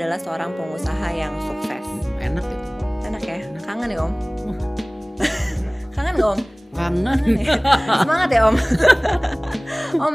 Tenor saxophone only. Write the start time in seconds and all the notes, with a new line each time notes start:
0.00 C4
0.07 C#4
0.79 D4
0.84 D#4
2.04 C#4
2.43 B3
2.83 D#4
3.21 C#4
3.57 D4
3.61 D#4
3.83 B3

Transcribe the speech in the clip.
adalah seorang pengusaha yang sukses. Mm, Enak itu. Enak ya? Kangen ya Om? Kangen gak Om? Kangen. Semangat ya Om. om,